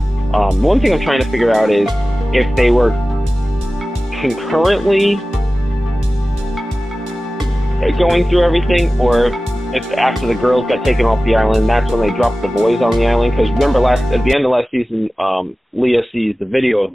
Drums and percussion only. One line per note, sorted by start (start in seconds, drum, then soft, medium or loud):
0.51 kick loud
0.51 closed hi-hat medium
0.85 closed hi-hat soft
1.06 low woodblock medium
1.20 kick loud
1.20 closed hi-hat medium
1.39 low woodblock medium
1.54 closed hi-hat medium
1.88 kick loud
1.88 cross-stick medium
1.88 closed hi-hat medium
2.57 kick loud
2.57 closed hi-hat medium
3.26 kick loud
3.26 closed hi-hat medium
3.61 closed hi-hat soft
3.81 low woodblock medium
3.95 kick loud
3.95 closed hi-hat medium
4.30 closed hi-hat soft
4.64 kick loud
4.64 cross-stick medium
4.64 closed hi-hat medium
4.99 closed hi-hat soft
5.33 kick loud
5.33 closed hi-hat medium
6.02 kick loud
6.02 closed hi-hat medium
6.37 closed hi-hat soft
6.57 low woodblock medium
6.71 kick loud
6.71 closed hi-hat medium
6.91 low woodblock medium
7.06 closed hi-hat soft
7.40 kick loud
7.40 cross-stick medium
7.40 closed hi-hat medium
8.09 kick loud
8.09 closed hi-hat medium
8.78 kick loud
8.78 closed hi-hat medium
9.12 closed hi-hat soft
9.33 low woodblock medium
9.46 kick loud
9.46 closed hi-hat medium
9.82 closed hi-hat soft
10.16 kick loud
10.16 cross-stick medium
10.16 closed hi-hat medium
10.85 kick loud
10.85 closed hi-hat medium
11.54 kick loud
11.54 closed hi-hat medium
11.88 closed hi-hat soft
12.09 low woodblock medium
12.23 kick loud
12.23 closed hi-hat medium
12.43 low woodblock medium
12.57 closed hi-hat soft
12.92 kick loud
12.92 cross-stick medium
12.92 closed hi-hat medium
13.61 closed hi-hat medium
13.96 closed hi-hat soft
14.30 closed hi-hat medium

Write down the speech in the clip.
Um, one thing I'm trying to figure out is if they were concurrently going through everything, or if, if after the girls got taken off the island, that's when they dropped the boys on the island. Because remember, last at the end of last season, um, Leah sees the video of